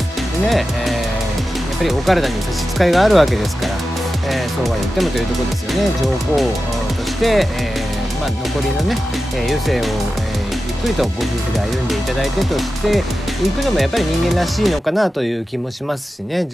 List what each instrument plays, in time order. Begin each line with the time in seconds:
Already playing: string section E3 B3 E4 E5
0.00 kick, closed hi-hat, ride
0.09 snare
0.17 detuned saw bass B1, snare, closed hi-hat, open hi-hat, ride
0.26 snare
0.34 closed hi-hat, open hi-hat, ride
0.43 cross-stick, closed hi-hat
0.52 kick, closed hi-hat, ride
0.60 cross-stick, snare
0.68 kick, snare, closed hi-hat, ride
0.86 snare, closed hi-hat, ride
1.03 detuned saw bass F1, snare, closed hi-hat, ride
1.20 closed hi-hat, ride
1.29 cross-stick
1.38 kick, snare, closed hi-hat, ride
1.47 snare, closed hi-hat
1.55 snare, closed hi-hat, ride
1.64 detuned saw bass E1
1.72 closed hi-hat, open hi-hat, ride
1.90 detuned saw bass E1, string section B4, kick, closed hi-hat, ride
1.98 cross-stick, snare
2.07 kick, snare, closed hi-hat, ride
2.24 snare, closed hi-hat, ride
2.41 closed hi-hat, ride
2.51 snare
2.59 closed hi-hat, ride
2.76 kick, closed hi-hat, ride
2.84 snare
2.93 detuned saw bass B1, snare, closed hi-hat, open hi-hat, ride
3.02 snare
3.10 closed hi-hat, open hi-hat, ride
3.19 cross-stick, closed hi-hat
3.28 kick, closed hi-hat, ride
3.36 cross-stick, snare
3.45 kick, snare, closed hi-hat, ride
3.62 snare, closed hi-hat, ride
3.79 detuned saw bass E2, snare, closed hi-hat, ride
3.96 snare, closed hi-hat, ride
4.05 cross-stick, snare, closed hi-hat
4.14 kick, snare, closed hi-hat, ride
4.22 snare, closed hi-hat
4.30 snare, closed hi-hat, ride
4.40 snare, closed hi-hat
4.48 closed hi-hat, open hi-hat, ride
4.57 zap
4.66 detuned saw bass E1, string section E5, kick, closed hi-hat, ride
4.74 cross-stick, snare
4.82 kick, snare, closed hi-hat, ride
5.00 snare, closed hi-hat, ride
5.17 closed hi-hat, ride
5.26 snare
5.34 closed hi-hat, ride
5.51 kick, closed hi-hat, ride
5.60 snare
5.68 detuned saw bass B1, snare, closed hi-hat, open hi-hat, ride
5.78 snare
5.86 closed hi-hat, open hi-hat, ride
5.94 cross-stick, closed hi-hat
6.04 kick, closed hi-hat, ride
6.12 cross-stick, snare
6.20 kick, snare, closed hi-hat, ride
6.37 snare, closed hi-hat, ride
6.55 detuned saw bass F1, snare, closed hi-hat, ride
6.72 closed hi-hat, ride
6.81 cross-stick
6.90 kick, snare, closed hi-hat, ride
6.98 snare, closed hi-hat
7.06 snare, closed hi-hat, ride
7.15 detuned saw bass E1
7.24 closed hi-hat, open hi-hat, ride
7.41 detuned saw bass E1, string section G5, kick, closed hi-hat, ride
7.50 cross-stick, snare
7.58 kick, snare, closed hi-hat, ride
7.76 snare, closed hi-hat, ride
7.93 closed hi-hat, ride
8.03 snare
8.10 closed hi-hat, ride
8.28 kick, closed hi-hat, ride
8.36 snare
8.45 detuned saw bass B1, snare, closed hi-hat, open hi-hat, ride
8.54 snare
8.62 closed hi-hat, open hi-hat, ride
8.71 cross-stick, closed hi-hat
8.79 kick, closed hi-hat, ride
8.88 cross-stick, snare
8.97 kick, snare, closed hi-hat, ride
9.13 snare, closed hi-hat, ride
9.31 detuned saw bass F1, snare, closed hi-hat, ride
9.48 closed hi-hat, ride
9.57 cross-stick
9.66 detuned saw bass E1, kick, snare, closed hi-hat, ride
9.83 snare, closed hi-hat, ride
10.00 closed hi-hat, open hi-hat, ride
10.17 detuned saw bass E1, string section E5, kick, closed hi-hat, ride
10.26 cross-stick, snare
10.35 kick, snare, closed hi-hat, ride
10.52 snare, closed hi-hat, ride
10.69 closed hi-hat, ride
10.77 snare
10.86 closed hi-hat, ride
11.04 kick, closed hi-hat, ride
11.12 snare
11.20 detuned saw bass B1, snare, closed hi-hat, open hi-hat, ride
11.30 snare
11.38 closed hi-hat, open hi-hat, ride
11.46 cross-stick, closed hi-hat
11.55 kick, closed hi-hat, ride
11.64 cross-stick, snare
11.73 kick, snare, closed hi-hat, ride
11.90 snare, closed hi-hat, ride
12.07 detuned saw bass F1, snare, closed hi-hat, ride
12.24 closed hi-hat, ride
12.33 cross-stick
12.41 kick, snare, closed hi-hat, ride
12.50 snare, closed hi-hat
12.58 snare, closed hi-hat, ride
12.75 closed hi-hat, open hi-hat, ride
12.85 zap
12.93 detuned saw bass E1, string section D5, kick, closed hi-hat, ride
13.02 cross-stick, snare
13.10 kick, snare, closed hi-hat, ride
13.27 snare, closed hi-hat, ride
13.45 closed hi-hat, ride
13.54 snare
13.62 closed hi-hat, ride
13.79 kick, closed hi-hat, ride
13.88 snare
13.96 detuned saw bass B1, snare, closed hi-hat, open hi-hat, ride
14.05 snare
14.13 snare, closed hi-hat, open hi-hat, ride
14.23 cross-stick, snare, closed hi-hat
14.31 kick, snare, closed hi-hat, ride
14.40 cross-stick, snare, closed hi-hat
14.48 kick, snare, closed hi-hat, ride
14.65 snare, closed hi-hat, ride